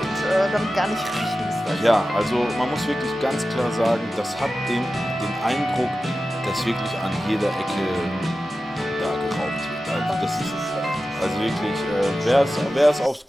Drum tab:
CC |x---------------|----------------|----------------|----------------|
HH |--x-x-x-x-x-x-x-|x-x-x-x-x-x-x-x-|x-x-x-x-x-x-x-x-|x-x-x-x-x-x-x-x-|
SD |---oo-------o---|----o-------o---|---oo-------o--o|----o-------o---|
BD |o---o-----o-----|o---o-----o-----|o---o-----o-----|o---o-----o-----|

CC |----------------|----------------|
HH |x-x-x-x-x-x-x-x-|x-x-x-x-x-x-x-x-|
SD |----o-------o--o|----o-------o--o|
BD |o---o-----o-----|o---o-----o-----|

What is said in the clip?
und äh, damit gar nicht rechnest. Also, ja, also man muss wirklich ganz klar sagen, das hat den den Eindruck, dass wirklich an jeder Ecke da geraucht wird. Also das ist heftig. also wirklich, äh, wer es aufs.